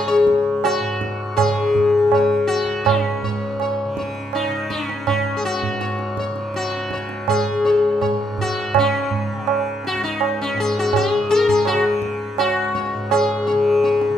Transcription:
Already playing: C#2 G#2 C#3
0.08 C#5
0.20 C#2
0.27 tabla ke
0.64 F#4, tabla na
0.80 G#2
1.01 tabla ke
1.37 G#4, tabla na, tabla ge
1.41 C#3
1.75 tabla ge
2.02 C#3
2.12 C#5, tabla na, tabla ge
2.47 F#4, tabla te
2.63 C#2
2.85 C#4, tabla na, tabla ge
3.23 G#2 C#5, tabla ge
3.60 C#5, tabla na
3.85 C#3
3.97 C#5, tabla ke
4.15 tabla te
4.33 D#4, tabla na
4.47 C#3
4.70 C#4, tabla ke
4.89 tabla te
5.07 C#2 C#4, tabla na, tabla ge
5.37 G#4
5.44 F#4, tabla te
5.63 tabla ge
5.70 G#2
5.80 C#5, tabla te
5.99 tabla te
6.17 C#5, tabla ke
6.30 C#3
6.36 tabla te
6.54 F#4, tabla te
6.72 tabla te
6.90 C#3 C#5, tabla ke
7.09 tabla te
7.28 G#4, tabla na, tabla ge
7.50 C#2
7.65 C#5, tabla te
8.01 C#5, tabla na, tabla ge
8.12 G#2
8.38 F#4, tabla ge
8.72 C#3, tabla na, tabla ge
8.79 C#4
9.11 tabla ge
9.32 C#3
9.47 A#3, tabla na
9.85 F#4, tabla te
9.93 C#2
10.04 D#4
10.21 tabla na
10.41 C#4
10.53 G#2
10.58 G#4, tabla te
10.79 F#4
10.93 G#4, tabla na, tabla ge
11.15 C#3
11.30 A#4, tabla te
11.48 G#4, tabla ge
11.65 F#4, tabla na
11.73 C#3
12.02 tabla ke
12.35 C#2, tabla na
12.39 F#4
12.75 C#5, tabla ke
12.94 G#2
13.11 G#4, tabla na
13.47 C#5, tabla te
13.51 C#3
13.84 C#5, tabla te
14.01 tabla te
14.10 C#3

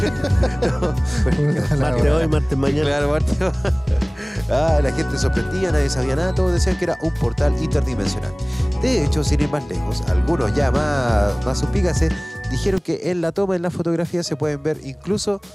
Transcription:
Already playing: F#1 D3 A3 B3 C#4 F#4 A4 F#5 B5 D6 F#6
0.16 closed hi-hat
0.30 B1, kick, closed hi-hat
0.50 closed hi-hat
0.63 E6, closed hi-hat
0.84 F#6, closed hi-hat
0.97 A6, kick, closed hi-hat
1.18 A1, kick, closed hi-hat
1.32 snare, closed hi-hat
1.52 closed hi-hat
1.65 A1, closed hi-hat
1.85 closed hi-hat
1.98 B1 F#4 C#5 C#6, kick, closed hi-hat
2.19 closed hi-hat
2.32 kick, closed hi-hat
2.52 F#1, closed hi-hat
2.66 snare, closed hi-hat
2.85 closed hi-hat
3.00 B1, closed hi-hat
3.20 kick, closed hi-hat
3.33 B1 G#4 E5 E6, closed hi-hat
3.54 closed hi-hat
3.67 kick, closed hi-hat
3.87 G#1, kick, snare, closed hi-hat
4.01 snare, closed hi-hat
4.21 closed hi-hat
4.35 A1, closed hi-hat
4.54 closed hi-hat
4.67 B1 D3 A3 B3 C#4 F#4 A4 F#5 B5 D6 F#6, kick, closed hi-hat
4.88 closed hi-hat
5.02 closed hi-hat
5.22 F#1, kick, closed hi-hat
5.35 snare, closed hi-hat
5.55 closed hi-hat
5.69 B1, kick, closed hi-hat
5.90 closed hi-hat
6.02 E6, closed hi-hat
6.23 F#6, closed hi-hat
6.36 A6, kick, closed hi-hat
6.57 A1, kick, closed hi-hat
6.71 snare, closed hi-hat
6.91 closed hi-hat
7.04 A1, closed hi-hat
7.24 closed hi-hat
7.38 B1 C#3 F#3 B3 C#4 F#4 C#5 C#6, kick, closed hi-hat
7.58 closed hi-hat
7.71 kick, closed hi-hat
7.89 F#1 C#3 F#3 B3 C#4 F#4, closed hi-hat
8.05 snare, closed hi-hat
8.25 closed hi-hat
8.39 B1, closed hi-hat
8.58 C#3 F#3 B3 C#4 F#4, kick, closed hi-hat
8.71 B1 E3 G#3 B3 E4 G#4 B4 G#5, closed hi-hat
8.93 closed hi-hat
9.06 kick, closed hi-hat
9.27 G#1, kick, snare, closed hi-hat
9.40 E3 G#3 B3 E4 G#4, snare, closed hi-hat
9.61 closed hi-hat
9.73 A1 E3 G#3 B3 E4 G#4, closed hi-hat
9.94 closed hi-hat
10.06 B1 D3 A3 B3 C#4 F#4 A5 D6 F#6, kick, closed hi-hat
10.28 closed hi-hat
10.41 closed hi-hat
10.61 F#1, kick, closed hi-hat
10.75 snare, closed hi-hat
10.94 closed hi-hat
11.09 B1, kick, closed hi-hat
11.29 closed hi-hat
11.41 E6, closed hi-hat
11.63 F#6, closed hi-hat
11.75 A6, kick, closed hi-hat
11.96 A1, kick, closed hi-hat
12.10 snare, closed hi-hat
12.30 closed hi-hat
12.44 A1, closed hi-hat
12.63 closed hi-hat

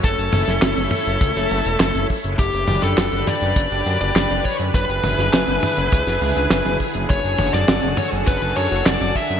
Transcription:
Already playing: C#4
0.04 F#1 A3 E4 A4, kick, closed hi-hat
0.18 F#1, closed hi-hat
0.33 F#1, open hi-hat, mid tom
0.48 F#1, snare, closed hi-hat
0.62 F#1, snare, clap, closed hi-hat
0.77 F#1, closed hi-hat
0.91 open hi-hat, mid tom
1.06 F#1, closed hi-hat
1.21 C#2, kick, closed hi-hat
1.36 F#1, snare, closed hi-hat
1.50 F#1, open hi-hat
1.65 E1, closed hi-hat
1.80 F#1, snare, clap, closed hi-hat
1.95 F#1, closed hi-hat
2.10 kick, open hi-hat
2.24 F#1, closed hi-hat
2.39 F#1 D3 D4 G4 B4, kick, closed hi-hat
2.53 F#1, closed hi-hat
2.68 F#1, open hi-hat, mid tom
2.82 F#1 A4, snare, closed hi-hat
2.98 F#1, snare, clap, closed hi-hat
3.12 F#1, closed hi-hat
3.27 D5, open hi-hat, mid tom
3.42 F#1, closed hi-hat
3.56 F#1, kick, closed hi-hat
3.71 F#1, closed hi-hat
3.86 F#2, open hi-hat
4.01 F#1 D5, closed hi-hat
4.15 F#1, snare, clap, closed hi-hat
4.30 F#1, closed hi-hat
4.45 C#5, kick, open hi-hat
4.60 F#2, closed hi-hat
4.74 F#1 E4 G#4 B4, kick, closed hi-hat
4.89 F#1, closed hi-hat
5.04 F#1, open hi-hat, mid tom
5.18 F#1, snare, closed hi-hat
5.33 F#1, snare, clap, closed hi-hat
5.47 F#1, closed hi-hat
5.63 open hi-hat, mid tom
5.77 F#1, closed hi-hat
5.92 C#2, kick, closed hi-hat
6.07 F#1, snare, closed hi-hat
6.21 C#2, open hi-hat
6.36 C#2, closed hi-hat
6.50 F#1, snare, clap, closed hi-hat
6.65 F#1, closed hi-hat
6.80 kick, open hi-hat
6.94 F#1, closed hi-hat
7.09 F#1 F#4 A4 C#5, kick, closed hi-hat
7.24 F#1, closed hi-hat
7.39 F#1, open hi-hat, mid tom
7.54 F#1 D5, snare, closed hi-hat
7.68 F#1, snare, clap, closed hi-hat
7.82 F#1, closed hi-hat
7.97 C#5, open hi-hat, mid tom
8.12 F#1, closed hi-hat
8.27 F#1 B4, kick, closed hi-hat
8.42 F#1, closed hi-hat
8.56 F#2 C#5, open hi-hat
8.71 F#1, closed hi-hat
8.86 F#1 D5, snare, clap, closed hi-hat
9.01 F#1, closed hi-hat
9.15 E5, kick, open hi-hat
9.30 F#2, closed hi-hat

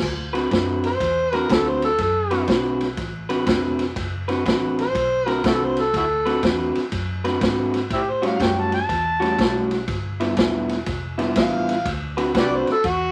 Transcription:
0.02 D2, kick, snare, crash
0.33 D3 C4 F#4 B4, snare, ride
0.51 F#2 D3 C4 F#4 B4, kick, snare, ride
0.84 C5, snare, ride
1.00 E2, kick, snare, ride
1.33 D3 C4 F#4 A#4 B4, snare, ride
1.49 D2 D3 C4 F#4 A4 B4, kick, snare, ride
1.68 C5
1.82 A4, snare, ride
1.98 F#2 A4, kick, snare, ride
2.31 D3 C4 F#4 B4, snare, ride
2.48 B1 D3 C4 F#4 B4, kick, snare, ride
2.81 snare, ride
2.97 A1, kick, snare, ride
3.29 D3 C4 F#4 B4, snare, ride
3.46 F1 D3 C4 F#4 B4, kick, snare, ride
3.79 snare, ride
3.96 F#1, kick, snare, ride
4.28 D3 C4 F#4 B4, snare, ride
4.45 A1 D3 C4 F#4 B4, kick, snare, ride
4.79 C5, snare, ride
4.95 B1, kick, snare, ride
5.26 D3 C4 F#4 A#4 B4, snare, ride
5.44 C2 D3 C4 E4 F#4 A4 B4, kick, snare, ride
5.64 C5
5.77 A4, snare, ride
5.94 D2 E4 F#4 A4, kick, snare, ride
6.26 D3 C4 F#4 B4, snare, ride
6.43 E2 D3 C4 F#4 B4, kick, snare, ride
6.75 snare, ride
6.92 F#2, kick, snare, ride
7.24 D3 C4 F#4 B4, snare, ride
7.41 G#2 D3 C4 F#4 B4, kick, snare, ride
7.74 snare, ride
7.90 A2 C4 E4 G4, kick, snare, ride
8.10 C5
8.22 A2 G3 C#4 F#4, snare, ride
8.27 F5
8.39 F#2 A2 G3 C#4 F#4 G5, kick, snare, ride
8.59 A5
8.72 A5, snare, ride
8.89 E2, kick, snare, ride
9.20 A2 G3 C#4 F#4, snare, ride
9.37 B1 A2 G3 C#4 F#4, kick, snare, ride
9.71 snare, ride
9.88 G1, kick, snare, ride
10.20 G2 F3 B3 E4, snare, ride
10.37 E1 G2 F3 B3 E4, kick, snare, ride
10.69 snare, ride
10.86 F1, kick, snare, ride
11.18 G2 F3 B3 E4, snare, ride
11.35 A1 G2 F3 B3 E4, kick, snare, ride
11.39 F5
11.69 snare, ride
11.86 D2, kick, snare, ride
12.17 D3 C4 F#4 B4, snare, ride
12.34 C2 D3 C4 F#4 B4, kick, snare, ride
12.38 G4 B4 D5
12.55 C5
12.67 snare, ride
12.72 A4
12.84 E2 F#4, kick, snare, ride

